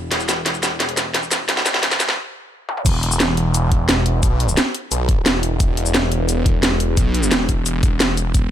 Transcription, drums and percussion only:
0.12 snare medium
0.12 closed hi-hat medium
0.20 shaker soft
0.29 snare medium
0.29 closed hi-hat medium
0.29 shaker medium
0.46 snare medium
0.46 closed hi-hat loud
0.54 shaker soft
0.63 snare medium
0.63 closed hi-hat medium
0.63 shaker medium
0.80 snare medium
0.80 closed hi-hat medium
0.89 closed hi-hat soft
0.97 snare medium
0.97 closed hi-hat medium
0.97 shaker medium
1.14 snare medium
1.14 closed hi-hat medium
1.23 shaker soft
1.32 snare medium
1.32 closed hi-hat medium
1.32 shaker medium
1.49 snare medium
1.49 closed hi-hat medium
1.57 snare medium
1.57 shaker soft
1.66 snare medium
1.66 closed hi-hat medium
1.66 shaker medium
1.74 snare medium
1.74 closed hi-hat soft
1.83 snare loud
1.83 closed hi-hat medium
1.92 snare medium
1.92 shaker soft
2.00 snare medium
2.00 closed hi-hat medium
2.00 shaker medium
2.09 snare medium
2.69 high tom medium
2.77 mid tom medium
2.86 kick loud
2.86 closed hi-hat medium
2.86 crash loud
2.86 shaker medium
3.03 closed hi-hat medium
3.12 shaker medium
3.20 snare loud
3.20 closed hi-hat loud
3.20 shaker medium
3.37 closed hi-hat medium
3.54 closed hi-hat loud
3.54 shaker soft
3.72 kick loud
3.72 closed hi-hat medium
3.89 snare loud
3.89 closed hi-hat medium
3.89 shaker soft
4.06 closed hi-hat medium
4.23 kick loud
4.23 closed hi-hat loud
4.23 shaker medium
4.40 closed hi-hat medium
4.49 shaker medium
4.57 snare loud
4.57 closed hi-hat medium
4.57 shaker soft
4.74 closed hi-hat medium
4.92 closed hi-hat loud
4.92 shaker soft
5.09 kick loud
5.09 closed hi-hat medium
5.26 snare loud
5.26 closed hi-hat medium
5.26 shaker soft
5.43 closed hi-hat medium
5.60 kick loud
5.60 closed hi-hat medium
5.60 shaker soft
5.77 closed hi-hat medium
5.86 shaker medium
5.94 snare loud
5.94 closed hi-hat medium
5.94 shaker soft
6.12 closed hi-hat medium
6.29 closed hi-hat medium
6.29 shaker soft
6.46 kick loud
6.46 closed hi-hat medium
6.63 snare loud
6.63 closed hi-hat loud
6.63 shaker soft
6.80 closed hi-hat medium
6.97 kick loud
6.97 closed hi-hat medium
6.97 shaker soft
7.14 closed hi-hat medium
7.23 shaker medium
7.32 snare loud
7.32 closed hi-hat medium
7.32 shaker soft
7.49 kick medium
7.49 closed hi-hat medium
7.49 shaker soft
7.66 closed hi-hat medium
7.66 shaker soft
7.83 kick loud
7.83 closed hi-hat medium
7.83 shaker soft
8.00 snare loud
8.00 closed hi-hat medium
8.00 shaker soft
8.17 closed hi-hat medium
8.17 shaker soft
8.34 kick loud
8.34 closed hi-hat medium
8.34 shaker soft

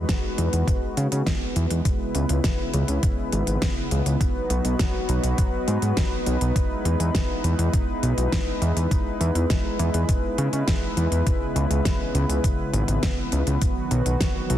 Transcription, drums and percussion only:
0.09 kick loud
0.09 snare loud
0.09 closed hi-hat medium
0.38 closed hi-hat medium
0.53 closed hi-hat medium
0.68 kick loud
0.68 closed hi-hat medium
0.97 closed hi-hat medium
1.12 closed hi-hat medium
1.26 kick loud
1.26 snare loud
1.26 closed hi-hat medium
1.56 closed hi-hat medium
1.71 closed hi-hat medium
1.85 kick loud
1.85 closed hi-hat medium
2.15 closed hi-hat medium
2.29 closed hi-hat medium
2.44 kick loud
2.44 snare loud
2.44 closed hi-hat medium
2.74 closed hi-hat medium
2.88 closed hi-hat medium
3.03 kick loud
3.03 closed hi-hat loud
3.32 closed hi-hat medium
3.47 closed hi-hat medium
3.62 kick loud
3.62 snare loud
3.62 closed hi-hat medium
3.91 closed hi-hat medium
4.06 closed hi-hat medium
4.21 kick loud
4.21 closed hi-hat medium
4.50 closed hi-hat medium
4.65 closed hi-hat medium
4.79 kick loud
4.79 snare loud
4.79 closed hi-hat medium
5.09 closed hi-hat medium
5.24 closed hi-hat medium
5.38 kick loud
5.38 closed hi-hat medium
5.68 closed hi-hat medium
5.82 closed hi-hat medium
5.97 kick loud
5.97 snare loud
5.97 closed hi-hat medium
6.26 closed hi-hat medium
6.41 closed hi-hat medium
6.56 kick loud
6.56 closed hi-hat medium
6.85 closed hi-hat medium
7.00 closed hi-hat medium
7.15 kick loud
7.15 snare loud
7.15 closed hi-hat medium
7.44 closed hi-hat medium
7.59 closed hi-hat medium
7.74 kick loud
7.74 closed hi-hat medium
8.03 closed hi-hat medium
8.18 closed hi-hat medium
8.32 kick loud
8.32 snare loud
8.32 closed hi-hat medium
8.62 closed hi-hat medium
8.77 closed hi-hat medium
8.91 kick loud
8.91 closed hi-hat medium
9.21 closed hi-hat medium
9.35 closed hi-hat medium
9.50 kick loud
9.50 snare loud
9.50 closed hi-hat medium
9.79 closed hi-hat medium
9.94 closed hi-hat medium
10.09 kick loud
10.09 closed hi-hat medium
10.38 closed hi-hat medium
10.53 closed hi-hat medium
10.68 kick loud
10.68 snare loud
10.68 closed hi-hat medium
10.97 closed hi-hat medium
11.12 closed hi-hat medium
11.27 kick loud
11.27 closed hi-hat medium
11.56 closed hi-hat medium
11.71 closed hi-hat medium
11.85 kick loud
11.85 snare loud
11.85 closed hi-hat medium
12.15 closed hi-hat medium
12.29 closed hi-hat medium
12.44 kick loud
12.44 closed hi-hat medium
12.74 closed hi-hat medium
12.88 closed hi-hat medium
13.03 kick loud
13.03 snare loud
13.03 closed hi-hat medium
13.32 closed hi-hat medium
13.47 closed hi-hat medium
13.62 kick loud
13.62 closed hi-hat loud
13.91 closed hi-hat medium
14.06 closed hi-hat medium
14.21 kick loud
14.21 snare loud
14.21 closed hi-hat medium
14.50 closed hi-hat medium

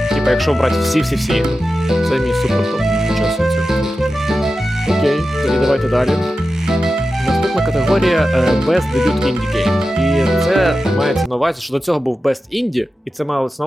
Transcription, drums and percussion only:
0.09 high conga medium
0.09 high timbale medium
0.09 low timbale medium
0.09 short guiro medium
0.25 high timbale medium
0.25 short guiro medium
0.39 high conga soft
0.39 high timbale medium
0.39 long guiro medium
0.70 high conga medium
0.70 high timbale medium
0.70 short guiro medium
0.85 high timbale medium
0.85 short guiro medium
0.99 high conga soft
0.99 high timbale medium
0.99 long guiro medium
1.15 high conga medium
1.30 low conga medium
1.30 high timbale medium
1.30 short guiro medium
1.44 low conga medium
1.44 high timbale medium
1.44 short guiro medium
1.59 high conga soft
1.59 long guiro medium
1.89 high conga medium
1.89 short guiro medium
2.03 short guiro medium
2.18 high conga soft
2.18 long guiro medium
2.48 high conga medium
2.48 short guiro medium
2.63 short guiro medium
2.79 high conga soft
2.79 long guiro medium
3.08 high conga medium
3.08 short guiro medium
3.23 short guiro medium
3.38 high conga soft
3.38 long guiro medium
3.69 high conga medium
3.69 short guiro medium
3.83 short guiro medium
3.98 high conga soft
3.98 long guiro medium
4.28 high conga medium
4.28 short guiro medium
4.42 short guiro medium
4.58 high conga soft
4.58 long guiro medium
4.87 high conga medium
4.87 short guiro medium
5.04 short guiro medium
5.18 high conga soft
5.18 long guiro medium
5.48 high conga medium
5.48 short guiro medium
5.62 short guiro medium
5.78 high conga soft
5.78 long guiro medium
6.08 high conga medium
6.08 short guiro medium
6.22 short guiro medium
6.37 high conga soft
6.37 high timbale medium
6.37 long guiro medium
6.67 high conga medium
6.67 high timbale medium
6.67 short guiro medium
6.83 high timbale medium
6.83 short guiro medium
6.98 high conga soft
6.98 high timbale medium
6.98 long guiro medium
7.28 high conga medium
7.28 high timbale medium
7.28 short guiro medium
7.43 high timbale medium
7.43 short guiro medium
7.57 high conga soft
7.57 high timbale medium
7.57 long guiro medium
7.87 high conga medium
7.87 high timbale medium
7.87 short guiro medium
8.02 high timbale medium
8.02 short guiro medium
8.16 high conga soft
8.16 high timbale medium
8.16 long guiro medium
8.46 high conga medium
8.46 high timbale medium
8.46 low timbale medium
8.46 short guiro medium
8.61 high timbale medium
8.61 short guiro medium
8.75 high conga soft
8.75 high timbale medium
8.75 long guiro medium
9.06 high conga medium
9.06 high timbale medium
9.06 short guiro medium
9.21 high timbale medium
9.21 short guiro medium
9.35 high conga soft
9.35 high timbale medium
9.35 long guiro medium
9.65 high conga medium
9.65 high timbale medium
9.65 short guiro medium
9.80 high timbale medium
9.80 short guiro medium
9.95 high conga soft
9.95 high timbale medium
9.95 long guiro medium
10.25 high conga medium
10.25 high timbale medium
10.25 short guiro medium
10.41 high timbale medium
10.41 short guiro medium
10.56 high timbale loud
10.56 long guiro medium
10.66 high timbale medium
10.85 high conga medium
10.85 low timbale medium
10.85 short guiro medium
11.00 short guiro medium
11.06 low timbale medium
11.16 cowbell loud
11.16 long guiro medium

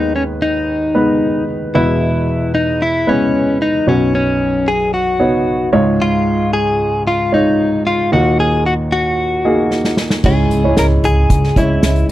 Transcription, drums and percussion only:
9.71 snare soft
9.84 snare soft
9.97 snare medium
10.10 snare medium
10.24 kick medium
10.24 crash medium
10.51 closed hi-hat medium
10.77 snare medium
10.77 closed hi-hat medium
11.04 closed hi-hat medium
11.30 kick medium
11.30 closed hi-hat medium
11.44 snare soft
11.56 kick medium
11.56 closed hi-hat medium
11.83 snare medium
11.83 closed hi-hat medium
11.96 closed hi-hat soft

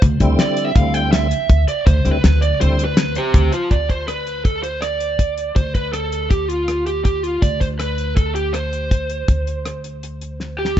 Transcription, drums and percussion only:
0.02 kick loud
0.02 closed hi-hat medium
0.20 kick medium
0.20 closed hi-hat medium
0.39 snare loud
0.39 closed hi-hat medium
0.57 closed hi-hat medium
0.75 kick loud
0.75 closed hi-hat medium
0.94 closed hi-hat medium
1.13 snare loud
1.13 closed hi-hat medium
1.31 closed hi-hat medium
1.49 kick loud
1.49 closed hi-hat medium
1.68 closed hi-hat medium
1.87 kick loud
1.87 closed hi-hat medium
2.05 closed hi-hat medium
2.24 snare loud
2.24 closed hi-hat medium
2.42 closed hi-hat medium
2.61 closed hi-hat medium
2.79 closed hi-hat medium
2.97 snare loud
2.97 closed hi-hat medium
3.15 closed hi-hat medium
3.34 kick medium
3.34 closed hi-hat medium
3.52 closed hi-hat medium
3.71 kick medium
3.71 closed hi-hat medium
3.89 kick medium
3.89 closed hi-hat soft
4.08 cross-stick medium
4.08 closed hi-hat medium
4.27 closed hi-hat soft
4.45 kick medium
4.45 closed hi-hat medium
4.64 closed hi-hat soft
4.82 cross-stick medium
4.82 closed hi-hat medium
5.00 closed hi-hat soft
5.19 kick medium
5.19 closed hi-hat medium
5.38 closed hi-hat soft
5.56 kick medium
5.56 closed hi-hat medium
5.75 kick medium
5.75 closed hi-hat medium
5.93 cross-stick medium
5.93 closed hi-hat medium
6.12 closed hi-hat soft
6.31 kick medium
6.31 closed hi-hat medium
6.50 closed hi-hat soft
6.68 cross-stick medium
6.68 closed hi-hat medium
6.87 closed hi-hat soft
7.05 kick medium
7.05 closed hi-hat medium
7.24 closed hi-hat soft
7.42 kick medium
7.42 closed hi-hat medium
7.61 kick medium
7.61 closed hi-hat soft
7.80 cross-stick medium
7.80 closed hi-hat medium
7.98 closed hi-hat soft
8.17 kick medium
8.17 closed hi-hat medium
8.36 closed hi-hat soft
8.54 cross-stick medium
8.54 closed hi-hat medium
8.73 closed hi-hat soft
8.91 kick medium
8.91 closed hi-hat medium
9.10 closed hi-hat soft
9.28 kick medium
9.28 closed hi-hat medium
9.47 closed hi-hat soft
9.65 cross-stick medium
9.65 closed hi-hat medium
9.84 closed hi-hat soft
10.03 closed hi-hat medium
10.21 closed hi-hat soft
10.40 snare soft
10.65 snare medium

